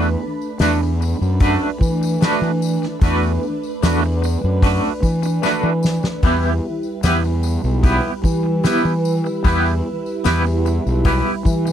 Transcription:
0.00 0.15 E2 medium
0.00 6.20 A3 medium
0.00 6.19 D4 medium
0.00 11.72 B4 loud
0.00 tambourine soft
0.42 tambourine soft
0.59 1.13 E2 loud
0.59 0.80 A3 medium
0.59 0.80 D4 medium
0.59 0.80 F#4 medium
0.59 0.79 B4 medium
0.59 snare loud
0.59 open hi-hat soft
0.59 tambourine medium
0.81 muted clean electric guitar stroke soft
0.81 tambourine soft
1.00 muted clean electric guitar stroke soft
1.00 tambourine medium
1.21 1.56 F#2 medium
1.21 tambourine soft
1.40 1.67 A3 medium
1.40 1.67 D4 medium
1.40 1.67 F#4 medium
1.40 1.68 B4 medium
1.40 kick loud
1.40 open hi-hat medium
1.40 tambourine soft
1.81 2.16 E3 medium
1.81 kick medium
1.81 tambourine medium
2.01 muted clean electric guitar stroke soft
2.01 tambourine medium
2.21 2.47 A3 medium
2.21 2.48 D4 medium
2.21 2.48 F#4 medium
2.21 2.48 B4 loud
2.21 snare loud
2.21 open hi-hat medium
2.21 tambourine medium
2.42 2.77 E3 medium
2.42 tambourine soft
2.62 tambourine medium
2.82 muted clean electric guitar stroke medium
2.82 snare soft
2.82 tambourine soft
3.01 3.37 E2 medium
3.01 3.28 A3 medium
3.01 3.29 D4 medium
3.01 3.29 F#4 medium
3.01 3.29 B4 medium
3.01 kick loud
3.01 open hi-hat soft
3.01 tambourine soft
3.23 tambourine soft
3.43 tambourine soft
3.63 tambourine soft
3.82 4.36 E2 medium
3.82 4.02 A3 medium
3.82 4.02 D4 medium
3.82 4.02 F#4 medium
3.82 4.01 B4 medium
3.82 snare loud
3.82 open hi-hat medium
3.82 tambourine loud
4.03 muted clean electric guitar stroke soft
4.03 tambourine soft
4.22 muted clean electric guitar stroke soft
4.22 tambourine medium
4.44 4.78 F#2 medium
4.62 4.89 A3 medium
4.62 4.89 D4 medium
4.62 4.89 F#4 medium
4.62 4.89 B4 medium
4.62 kick loud
4.62 open hi-hat medium
4.62 tambourine soft
4.84 tambourine soft
5.03 5.38 E3 medium
5.03 kick medium
5.03 tambourine medium
5.22 muted clean electric guitar stroke soft
5.22 tambourine medium
5.42 5.69 A3 medium
5.42 5.69 D4 medium
5.42 5.69 F#4 medium
5.42 5.69 B4 medium
5.42 snare medium
5.42 tambourine medium
5.63 5.98 E3 medium
5.63 tambourine soft
5.83 snare medium
5.83 tambourine medium
6.03 muted clean electric guitar stroke soft
6.03 snare medium
6.03 tambourine soft
6.23 6.58 E2 loud
6.23 11.72 G3 medium
6.23 6.49 B3 medium
6.23 6.50 E4 medium
6.23 11.72 E4 medium
6.23 6.50 G4 medium
6.23 6.50 B4 medium
6.23 kick loud
6.23 open hi-hat soft
6.23 tambourine soft
6.43 tambourine soft
6.83 tambourine soft
7.03 7.56 E2 medium
7.03 7.22 B3 medium
7.03 7.22 E4 medium
7.03 7.22 G4 loud
7.03 7.22 B4 medium
7.03 snare loud
7.03 open hi-hat medium
7.03 tambourine loud
7.23 muted clean electric guitar stroke soft
7.23 tambourine soft
7.43 muted clean electric guitar stroke soft
7.43 tambourine medium
7.64 7.99 B1 medium
7.64 tambourine soft
7.83 8.10 B3 medium
7.83 8.10 E4 medium
7.83 8.10 G4 medium
7.83 8.10 B4 medium
7.83 kick loud
7.83 open hi-hat medium
7.83 tambourine soft
8.24 8.60 E3 medium
8.24 kick medium
8.24 tambourine medium
8.43 muted clean electric guitar stroke soft
8.63 8.90 B3 medium
8.63 8.90 E4 medium
8.63 8.91 G4 medium
8.63 8.91 B4 medium
8.63 snare loud
8.63 open hi-hat soft
8.63 tambourine loud
8.85 9.20 E3 medium
8.85 tambourine soft
9.05 tambourine medium
9.24 muted clean electric guitar stroke soft
9.24 tambourine soft
9.44 9.80 E2 medium
9.44 9.71 B3 medium
9.44 9.71 E4 medium
9.44 9.71 G4 medium
9.44 9.71 B4 loud
9.44 kick loud
9.44 open hi-hat medium
9.44 tambourine soft
9.66 tambourine soft
10.06 tambourine soft
10.24 10.78 E2 medium
10.24 10.45 B3 medium
10.24 10.44 E4 medium
10.24 10.44 G4 medium
10.24 10.44 B4 loud
10.24 snare loud
10.24 open hi-hat medium
10.24 tambourine loud
10.45 muted clean electric guitar stroke soft
10.45 tambourine soft
10.65 muted clean electric guitar stroke soft
10.65 tambourine medium
10.86 11.21 B1 medium
10.86 tambourine soft
11.05 11.31 B3 medium
11.05 11.32 E4 medium
11.05 11.32 G4 medium
11.05 11.32 B4 medium
11.05 kick loud
11.05 open hi-hat medium
11.05 tambourine soft
11.45 11.72 E3 medium
11.45 kick medium
11.45 tambourine medium
11.65 muted clean electric guitar stroke soft
11.65 tambourine medium

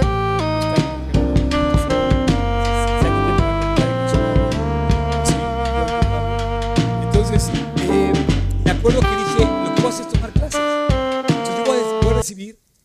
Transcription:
0.02 0.73 A1 medium
0.02 0.42 G4 loud
0.02 kick loud
0.02 ride medium
0.39 1.15 D#4 medium
0.39 ride soft
0.62 ride soft
0.76 1.52 C2 medium
0.76 snare loud
0.76 hi-hat pedal soft
0.76 ride medium
1.13 1.69 C3 medium
1.13 1.70 F3 medium
1.13 1.70 A#3 medium
1.13 1.70 D4 medium
1.13 kick medium
1.13 ride soft
1.36 kick medium
1.36 ride soft
1.51 2.23 D2 medium
1.51 1.87 D4 medium
1.51 ride medium
1.74 kick medium
1.74 snare soft
1.88 2.35 C3 medium
1.88 2.36 F3 medium
1.88 2.36 A#3 soft
1.88 2.30 C4 medium
1.88 2.37 D4 medium
1.88 ride medium
2.10 kick medium
2.10 ride soft
2.27 2.98 F#1 medium
2.27 3.04 A#3 medium
2.27 snare loud
2.27 hi-hat pedal soft
2.27 ride medium
2.65 ride medium
2.87 ride soft
3.00 3.73 G1 loud
3.00 3.30 D3 medium
3.00 3.30 G3 medium
3.00 3.30 C4 medium
3.00 3.31 E4 medium
3.00 3.41 G4 loud
3.00 kick loud
3.00 ride medium
3.38 3.79 E4 medium
3.38 kick medium
3.38 ride soft
3.62 ride soft
3.76 4.48 A#1 medium
3.76 4.52 C4 medium
3.76 snare loud
3.76 hi-hat pedal soft
3.76 ride medium
4.12 5.20 D3 medium
4.12 5.20 G3 medium
4.12 5.21 C4 medium
4.12 5.21 E4 medium
4.12 kick medium
4.12 ride soft
4.36 kick medium
4.51 5.23 D2 medium
4.51 8.24 A#3 medium
4.51 ride medium
4.90 kick medium
4.90 ride medium
5.12 ride soft
5.27 5.84 C2 medium
5.27 snare loud
5.27 hi-hat pedal medium
5.27 ride medium
5.65 ride medium
5.87 muted upright bass stroke soft
5.87 ride soft
6.02 6.73 G1 loud
6.02 kick loud
6.02 ride medium
6.39 ride soft
6.62 ride soft
6.76 7.48 A#1 medium
6.76 snare loud
6.76 hi-hat pedal soft
6.76 ride medium
7.14 kick medium
7.14 ride medium
7.36 kick medium
7.52 8.23 D2 medium
7.52 snare soft
7.76 snare medium
7.88 8.17 D3 medium
7.88 8.17 G3 medium
7.88 8.18 C4 medium
7.88 8.18 G4 medium
8.13 snare medium
8.27 8.98 F#1 medium
8.27 snare medium
8.66 snare medium
8.89 snare medium
9.02 9.42 G4 loud
9.02 kick loud
9.02 ride medium
9.27 snare soft
9.38 9.85 D3 medium
9.38 9.86 G3 medium
9.38 9.86 C4 medium
9.38 10.15 E4 medium
9.38 9.87 E4 medium
9.38 kick medium
9.38 snare soft
9.38 ride soft
9.76 snare loud
9.76 hi-hat pedal soft
9.76 ride medium
10.14 kick medium
10.14 ride soft
10.36 kick medium
10.52 10.92 D4 loud
10.52 ride medium
10.89 11.22 C4 medium
10.89 kick medium
10.89 ride soft
11.12 ride soft
11.23 11.30 C4 medium
11.28 11.68 A#3 medium
11.28 snare loud
11.28 hi-hat pedal soft
11.28 ride medium
11.65 12.22 A3 medium
11.65 ride medium
12.02 12.22 B1 medium
12.02 kick loud
12.02 ride medium

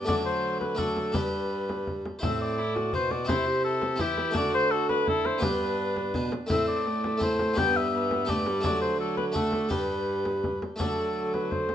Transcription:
0.04 1.16 D3 medium
0.04 1.11 D3 medium
0.04 0.74 A3 soft
0.04 0.75 D4 soft
0.04 0.76 F#4 soft
0.04 0.15 D5 medium
0.04 frame drum medium
0.09 0.78 F#3 medium
0.25 0.60 C5 medium
0.60 0.80 B4 medium
0.60 frame drum soft
0.75 1.16 F#3 medium
0.75 1.11 A3 soft
0.75 1.11 D4 soft
0.75 1.13 F#4 soft
0.75 1.16 A4 medium
0.75 frame drum soft
0.97 frame drum soft
1.12 2.01 G2 soft
1.12 2.05 G2 medium
1.12 2.05 G3 medium
1.12 2.18 D4 soft
1.12 2.19 G4 soft
1.12 2.05 B4 medium
1.12 frame drum medium
1.69 frame drum soft
1.87 frame drum soft
2.06 frame drum soft
2.19 2.90 A2 medium
2.19 3.25 E4 soft
2.19 3.24 C5 soft
2.19 frame drum medium
2.23 2.60 C4 medium
2.23 2.39 E5 medium
2.41 2.93 D5 medium
2.59 2.77 E4 medium
2.75 3.31 F#4 medium
2.75 frame drum soft
2.93 3.30 B2 medium
2.93 3.26 B2 medium
2.93 3.13 C5 medium
2.93 frame drum soft
3.11 3.27 D5 medium
3.11 frame drum soft
3.25 3.96 C3 medium
3.25 3.95 C4 soft
3.25 3.96 E4 medium
3.25 3.63 C5 medium
3.29 3.99 C3 medium
3.29 3.48 E4 medium
3.29 frame drum medium
3.46 4.02 G4 medium
3.64 4.02 A4 medium
3.82 frame drum medium
3.96 4.36 E3 medium
3.96 4.32 E3 medium
3.96 4.32 C4 medium
3.96 4.33 E4 medium
3.96 frame drum medium
4.01 4.34 E4 medium
4.01 4.36 G4 medium
4.17 frame drum medium
4.31 5.38 D3 medium
4.31 5.37 A3 medium
4.31 5.38 D4 medium
4.31 5.38 F#4 medium
4.35 5.42 D3 medium
4.35 4.70 F#4 medium
4.35 4.53 D5 loud
4.35 frame drum medium
4.54 4.73 C5 loud
4.71 5.07 F#4 medium
4.71 4.88 A4 medium
4.89 5.07 B4 loud
4.89 frame drum medium
5.08 5.45 E4 medium
5.08 5.27 A4 loud
5.08 frame drum medium
5.25 5.43 C5 medium
5.25 frame drum soft
5.38 6.11 G2 medium
5.38 6.45 B3 medium
5.38 6.46 D4 soft
5.38 6.47 G4 medium
5.38 frame drum medium
5.43 6.16 G2 medium
5.43 6.33 D4 medium
5.43 6.32 B4 medium
5.97 frame drum soft
6.14 6.31 B2 medium
6.14 6.33 B2 medium
6.14 frame drum soft
6.32 frame drum medium
6.46 7.54 A2 medium
6.46 7.16 A3 soft
6.46 7.18 C4 medium
6.46 7.19 E4 soft
6.46 frame drum medium
6.51 7.59 A2 medium
6.51 6.89 C4 medium
6.51 6.67 E5 loud
6.68 7.21 D5 medium
6.87 7.59 A3 medium
7.04 frame drum medium
7.17 7.54 A3 medium
7.17 7.55 C4 medium
7.17 7.56 E4 medium
7.17 frame drum medium
7.23 7.60 C5 loud
7.39 frame drum medium
7.54 8.64 G2 medium
7.54 8.60 G2 medium
7.54 8.24 B3 medium
7.54 8.25 D4 medium
7.54 8.26 G4 medium
7.58 7.93 B3 medium
7.58 7.78 G5 loud
7.58 frame drum medium
7.76 8.31 E5 loud
7.93 8.30 B3 medium
8.11 frame drum medium
8.25 8.48 A3 medium
8.25 8.61 B3 medium
8.25 8.60 D4 medium
8.25 8.62 G4 medium
8.25 frame drum medium
8.30 8.64 D5 medium
8.46 8.65 G3 medium
8.46 frame drum medium
8.60 9.68 D3 medium
8.60 9.72 D3 medium
8.60 8.99 F#3 medium
8.60 9.31 A3 medium
8.60 9.32 D4 medium
8.60 9.33 F#4 medium
8.60 frame drum medium
8.65 8.81 D5 loud
8.81 8.99 C5 medium
8.99 9.37 F#3 medium
8.99 9.17 A4 medium
9.17 9.25 B4 medium
9.17 frame drum soft
9.32 9.69 A3 soft
9.32 9.73 A3 medium
9.32 9.68 D4 medium
9.32 9.70 F#4 medium
9.32 9.71 A4 medium
9.32 frame drum medium
9.52 frame drum medium
9.69 10.62 G2 medium
9.69 10.58 G2 soft
9.69 10.62 G3 medium
9.69 10.76 D4 soft
9.69 10.76 G4 soft
9.69 10.61 B4 medium
9.69 frame drum medium
10.25 frame drum soft
10.44 frame drum medium
10.62 frame drum medium
10.76 11.75 A3 soft
10.76 11.75 D4 soft
10.76 11.75 F#4 soft
10.76 11.30 A4 medium
10.76 frame drum medium
10.80 11.75 D3 medium
10.80 11.75 D3 soft
10.80 11.75 F#3 medium
11.34 11.54 B4 medium
11.34 frame drum soft
11.52 11.75 C5 medium
11.52 frame drum soft
11.69 frame drum soft

